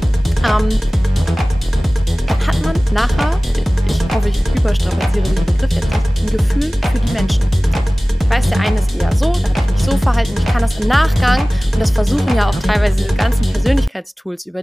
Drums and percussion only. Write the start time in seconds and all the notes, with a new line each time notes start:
0.02 kick, closed hi-hat, ride, tambourine
0.14 cross-stick, closed hi-hat, ride, tambourine
0.25 kick, open hi-hat, ride, tambourine
0.36 cross-stick, closed hi-hat, ride, tambourine
0.48 kick, clap, closed hi-hat, ride, tambourine
0.59 cross-stick, closed hi-hat, ride, tambourine
0.70 open hi-hat, ride, tambourine
0.82 cross-stick, closed hi-hat, ride, tambourine
0.93 kick, closed hi-hat, ride, tambourine
1.05 cross-stick, closed hi-hat, ride, tambourine
1.16 open hi-hat, ride, tambourine
1.27 cross-stick, clap, closed hi-hat, ride, tambourine
1.39 kick, clap, closed hi-hat, ride, tambourine
1.50 cross-stick, closed hi-hat, ride, tambourine
1.61 open hi-hat, ride, tambourine
1.73 cross-stick, closed hi-hat, ride, tambourine
1.84 kick, closed hi-hat, ride, tambourine
1.96 cross-stick, closed hi-hat, ride, tambourine
2.07 open hi-hat, ride, tambourine
2.18 cross-stick, closed hi-hat, ride, tambourine
2.30 kick, clap, closed hi-hat, ride, tambourine
2.41 cross-stick, closed hi-hat, ride, tambourine
2.52 open hi-hat, ride, tambourine
2.64 cross-stick, closed hi-hat, ride, tambourine
2.75 kick, closed hi-hat, ride, tambourine
2.87 cross-stick, closed hi-hat, ride, tambourine
2.98 open hi-hat, ride, tambourine
3.09 cross-stick, closed hi-hat, ride, tambourine
3.21 kick, clap, closed hi-hat, ride, tambourine
3.32 cross-stick, closed hi-hat, ride, tambourine
3.43 open hi-hat, ride, tambourine
3.55 cross-stick, closed hi-hat, ride, tambourine
3.66 kick, closed hi-hat, ride, tambourine
3.77 cross-stick, closed hi-hat, ride, tambourine
3.89 kick, open hi-hat, ride, tambourine
4.00 cross-stick, closed hi-hat, ride, tambourine
4.11 kick, clap, closed hi-hat, ride, tambourine
4.23 cross-stick, closed hi-hat, ride, tambourine
4.34 open hi-hat, ride, tambourine
4.45 cross-stick, closed hi-hat, ride, tambourine
4.57 kick, closed hi-hat, ride, tambourine
4.68 cross-stick, closed hi-hat, ride, tambourine
4.80 open hi-hat, ride, tambourine
4.91 cross-stick, clap, closed hi-hat, ride, tambourine
5.02 kick, clap, closed hi-hat, ride, tambourine
5.14 cross-stick, closed hi-hat, ride, tambourine
5.25 open hi-hat, ride, tambourine
5.37 cross-stick, closed hi-hat, ride, tambourine
5.48 kick, closed hi-hat, ride, tambourine
5.59 cross-stick, closed hi-hat, ride, tambourine
5.71 open hi-hat, ride, tambourine
5.82 cross-stick, closed hi-hat, ride, tambourine
5.93 kick, clap, closed hi-hat, ride, tambourine
6.05 cross-stick, closed hi-hat, ride, tambourine
6.16 open hi-hat, ride, tambourine
6.28 cross-stick, closed hi-hat, ride, tambourine
6.39 kick, closed hi-hat, ride, tambourine
6.50 cross-stick, closed hi-hat, ride, tambourine
6.61 open hi-hat, ride, tambourine
6.73 cross-stick, closed hi-hat, ride, tambourine
6.84 kick, clap, closed hi-hat, ride, tambourine
6.96 cross-stick, closed hi-hat, ride, tambourine
7.07 open hi-hat, ride, tambourine
7.18 cross-stick, closed hi-hat, ride, tambourine
7.30 kick, closed hi-hat, ride, tambourine
7.41 cross-stick, closed hi-hat, ride, tambourine
7.52 kick, open hi-hat, ride, tambourine
7.64 cross-stick, closed hi-hat, ride, tambourine
7.75 kick, clap, closed hi-hat, ride, tambourine
7.87 cross-stick, closed hi-hat, ride, tambourine
7.98 open hi-hat, ride, tambourine
8.09 cross-stick, closed hi-hat, ride, tambourine
8.20 kick, closed hi-hat, ride, tambourine
8.32 cross-stick, closed hi-hat, ride, tambourine
8.43 open hi-hat, ride, tambourine
8.55 cross-stick, clap, closed hi-hat, ride, tambourine
8.66 kick, clap, closed hi-hat, ride, tambourine
8.77 cross-stick, closed hi-hat, ride, tambourine
8.89 open hi-hat, ride, tambourine
9.00 cross-stick, closed hi-hat, ride, tambourine
9.11 kick, closed hi-hat, ride, tambourine
9.23 cross-stick, closed hi-hat, ride, tambourine
9.34 open hi-hat, ride, tambourine
9.46 cross-stick, closed hi-hat, ride, tambourine
9.57 kick, clap, closed hi-hat, ride, tambourine
9.68 cross-stick, closed hi-hat, ride, tambourine
9.79 open hi-hat, ride, tambourine
9.91 cross-stick, closed hi-hat, ride, tambourine
10.02 kick, closed hi-hat, ride, tambourine
10.14 cross-stick, closed hi-hat, ride, tambourine
10.25 open hi-hat, ride, tambourine
10.36 cross-stick, closed hi-hat, ride, tambourine
10.48 kick, clap, closed hi-hat, ride, tambourine
10.59 cross-stick, closed hi-hat, ride, tambourine
10.70 open hi-hat, ride, tambourine
10.82 cross-stick, closed hi-hat, ride, tambourine
10.93 kick, closed hi-hat, ride, tambourine
11.05 cross-stick, closed hi-hat, ride, tambourine
11.16 kick, open hi-hat, ride, tambourine
11.27 cross-stick, closed hi-hat, ride, tambourine
11.39 kick, clap, closed hi-hat, ride, tambourine
11.50 cross-stick, closed hi-hat, ride, tambourine
11.61 open hi-hat, ride, tambourine
11.73 cross-stick, closed hi-hat, ride, tambourine
11.84 kick, closed hi-hat, ride, tambourine
11.96 cross-stick, closed hi-hat, ride, tambourine
12.07 open hi-hat, ride, tambourine
12.18 cross-stick, clap, closed hi-hat, ride, tambourine
12.30 kick, clap, closed hi-hat, ride, tambourine
12.41 cross-stick, closed hi-hat, ride, tambourine
12.52 open hi-hat, ride, tambourine
12.64 cross-stick, closed hi-hat, ride, tambourine
12.75 kick, closed hi-hat, ride, tambourine
12.87 cross-stick, closed hi-hat, ride, tambourine
12.98 open hi-hat, ride, tambourine
13.09 cross-stick, closed hi-hat, ride, tambourine
13.20 kick, clap, closed hi-hat, ride, tambourine
13.32 cross-stick, closed hi-hat, ride, tambourine
13.43 open hi-hat, ride, tambourine
13.55 cross-stick, closed hi-hat, ride, tambourine
13.66 kick, closed hi-hat, ride, tambourine
13.77 cross-stick, closed hi-hat, ride, tambourine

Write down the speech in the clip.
Ähm, dann hat man nachher, ich hoffe, ich überstrapaziere den Begriff jetzt nicht, ein Gefühl für die Menschen. Ich weiß, der eine ist eher so, da habe ich mich so verhalten. Ich kann das im Nachgang, und das versuchen ja auch teilweise diese ganzen Persönlichkeitstools, über